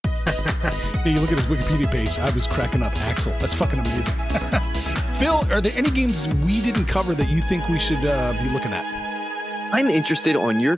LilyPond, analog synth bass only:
\new Staff \with { instrumentName = "Analog synth bass" } { \clef bass \time 4/4 \key gis \minor \tempo 4 = 134 r8 gis,,16 gis,,16 r8 gis,,16 fis,,16 r8 gis,,16 gis,,16 r8 gis,,16 gis,,16 | r8 e,16 e,16 r8 e,16 b,,16 r8 e,16 e,16 r8 e,16 e,16 | r8 cis,16 cis,16 r8 cis,16 b,,16 r8 cis,16 cis,16 r8 cis,16 cis,16 | r1 |
gis,,2. r4 | r1 | }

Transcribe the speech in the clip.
Yeah, you look at his Wikipedia page. I was cracking up. Axel, that's fucking amazing. Phil, are there any games we didn't cover that you think we should uh, be looking at? I'm interested on your